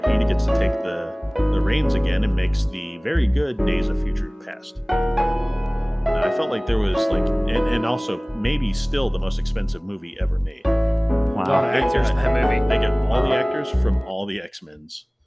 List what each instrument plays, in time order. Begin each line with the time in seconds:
Already playing: upright piano G#3 B3 C#4 F#4 G#4 A4 D#5 E5 F#5
0.04 sub bass A1, upright piano G#3 B3 C#4 G#4 D#5
0.48 upright piano E4 C#5
1.22 sub bass G#1
1.36 sub bass G#1, upright piano D#4 B4
1.82 upright piano G#3 B3 C#4
3.15 sub bass B1
3.58 sub bass E1, upright piano F#3 G#3 D#4
4.75 sub bass D#1
4.89 sub bass D#1, upright piano A#4 F#5
5.18 upright piano B4 G#5
6.06 upright piano G#4 E5
6.22 upright piano F#4 D#5
6.68 sub bass F#1
6.94 upright piano E4 C#5
7.11 sub bass E1, upright piano F#3 G#3 D#4
7.55 upright piano D#4 B4
8.28 sub bass D#1
8.44 sub bass D#1
10.20 sub bass F#1
10.65 sub bass A1, upright piano E4 C#5
11.09 upright piano G#3 B3 C#4
11.53 upright piano G#4 E5
11.81 sub bass G#1, upright piano B4 G#5
11.96 sub bass G#1
12.26 upright piano G#4 E5
12.42 upright piano G#3 B3 C#4 A4 F#5
12.70 upright piano G#4 E5
13.15 upright piano F#4 D#5
13.31 upright piano G#4 E5
13.73 sub bass B1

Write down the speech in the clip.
He gets to take the the reins again and makes the very good Days of Future Past. Now I felt like there was like, and and also maybe still the most expensive movie ever made. A lot of they actors got- in that movie. They get all the actors from all the X Men's